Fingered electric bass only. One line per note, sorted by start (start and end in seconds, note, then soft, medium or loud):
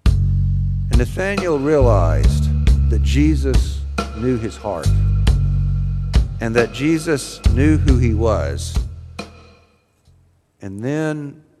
0.07 1.76 F#1 medium
1.81 2.27 G#1 medium
2.25 2.64 D2 medium
2.68 4.81 C#2 medium
4.86 5.24 G1 medium
5.28 7.03 F#1 medium
7.03 7.41 G#1 medium
7.46 7.85 F1 medium
7.89 10.02 E1 medium
10.07 10.44 F1 medium